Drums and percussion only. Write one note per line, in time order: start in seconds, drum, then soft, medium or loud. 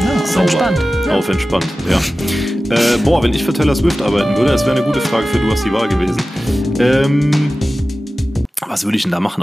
0.07 closed hi-hat soft
0.19 closed hi-hat medium
0.36 closed hi-hat medium
0.47 snare loud
0.47 clap medium
0.47 closed hi-hat medium
0.65 closed hi-hat soft
0.76 kick medium
0.76 closed hi-hat medium
0.93 kick medium
0.93 closed hi-hat medium
1.04 closed hi-hat medium
1.22 closed hi-hat medium
1.33 kick medium
1.33 closed hi-hat medium
1.50 closed hi-hat soft
1.61 snare loud
1.61 clap medium
1.61 closed hi-hat medium
1.79 snare medium
1.79 closed hi-hat medium
1.90 kick medium
1.90 closed hi-hat medium
2.08 closed hi-hat medium
2.19 closed hi-hat medium
2.36 closed hi-hat soft
2.47 closed hi-hat medium
2.65 closed hi-hat medium
2.76 snare loud
2.76 clap medium
2.76 closed hi-hat medium
2.94 closed hi-hat soft
3.05 kick medium
3.05 closed hi-hat medium
3.22 kick loud
3.22 closed hi-hat medium
3.33 closed hi-hat medium
3.51 closed hi-hat medium
3.62 kick medium
3.62 closed hi-hat medium
3.79 kick medium
3.79 closed hi-hat soft
3.90 snare loud
3.90 clap medium
3.90 closed hi-hat medium
4.08 snare medium
4.08 closed hi-hat medium
4.18 closed hi-hat medium
4.36 closed hi-hat medium
4.47 kick loud
4.47 closed hi-hat medium
4.65 closed hi-hat medium
4.76 closed hi-hat medium
4.94 closed hi-hat medium
5.05 snare loud
5.05 clap medium
5.05 closed hi-hat medium
5.22 closed hi-hat soft
5.33 kick medium
5.33 closed hi-hat medium
5.50 kick loud
5.50 closed hi-hat medium
5.62 closed hi-hat medium
5.79 closed hi-hat medium
5.90 kick medium
5.90 closed hi-hat medium
6.08 closed hi-hat soft
6.19 snare loud
6.19 clap loud
6.19 closed hi-hat medium
6.36 snare medium
6.36 closed hi-hat medium
6.47 kick loud
6.47 closed hi-hat medium
6.65 closed hi-hat medium
6.75 closed hi-hat medium
6.93 closed hi-hat soft
7.04 closed hi-hat medium
7.22 closed hi-hat medium
7.32 snare loud
7.32 clap medium
7.32 closed hi-hat medium
7.50 closed hi-hat soft
7.61 kick medium
7.61 open hi-hat medium
7.78 kick loud
7.78 closed hi-hat medium
7.89 closed hi-hat medium
8.07 closed hi-hat medium
8.18 kick medium
8.18 closed hi-hat medium
8.35 kick medium
8.35 closed hi-hat soft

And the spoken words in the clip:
Ja, Sauber. entspannt. Ja. Auf entspannt, ja. äh, boah, wenn ich für Taylor Swift arbeiten würde, das wäre eine gute Frage für du hast die Wahl gewesen. Ähm, was würde ich denn da machen?